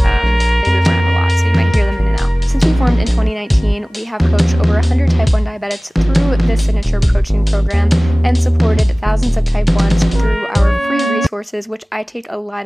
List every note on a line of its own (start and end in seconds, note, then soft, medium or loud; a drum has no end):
0.00 0.16 F1 medium
0.00 2.63 A#4 loud
0.23 0.61 A#1 medium
0.40 closed hi-hat medium
0.65 1.71 F2 medium
0.65 closed hi-hat soft
0.85 snare loud
0.85 closed hi-hat medium
1.30 closed hi-hat medium
1.54 snare medium
1.74 kick loud
1.74 closed hi-hat medium
1.99 2.16 G#1 medium
2.18 2.65 F1 medium
2.18 closed hi-hat medium
2.42 closed hi-hat soft
2.61 3.02 A#1 medium
2.61 snare loud
2.61 closed hi-hat medium
2.87 snare soft
3.06 3.28 A#1 medium
3.06 closed hi-hat medium
3.50 3.72 G#1 medium
3.50 kick loud
3.50 closed hi-hat medium
3.95 closed hi-hat medium
4.20 5.24 D#2 medium
4.20 snare soft
4.39 snare loud
4.39 closed hi-hat medium
4.64 snare medium
4.83 closed hi-hat medium
5.08 snare soft
5.27 kick loud
5.27 closed hi-hat medium
5.71 closed hi-hat medium
5.96 6.80 G#1 medium
5.96 snare soft
6.15 snare loud
6.15 closed hi-hat medium
6.40 snare soft
6.59 closed hi-hat medium
6.83 7.22 D#1 loud
6.83 closed hi-hat soft
7.02 kick loud
7.02 closed hi-hat medium
7.29 7.67 G#1 loud
7.47 closed hi-hat medium
7.71 8.77 D#2 medium
7.71 closed hi-hat soft
7.91 snare loud
7.91 closed hi-hat medium
8.35 closed hi-hat medium
8.60 snare medium
8.79 kick loud
8.79 closed hi-hat medium
9.05 9.23 F#1 medium
9.23 9.71 D#1 medium
9.23 closed hi-hat medium
9.46 closed hi-hat soft
9.67 10.08 G#1 medium
9.67 snare medium
9.67 closed hi-hat medium
9.79 snare medium
9.79 closed hi-hat medium
9.90 snare medium
9.90 closed hi-hat medium
10.01 snare medium
10.01 closed hi-hat medium
10.11 10.34 G#1 medium
10.11 10.60 A#4 medium
10.11 closed hi-hat medium
10.55 10.77 A#1 loud
10.55 11.27 A#3 medium
10.55 11.27 C#4 medium
10.55 11.27 C#5 loud
10.55 kick loud
10.55 closed hi-hat medium
10.99 closed hi-hat medium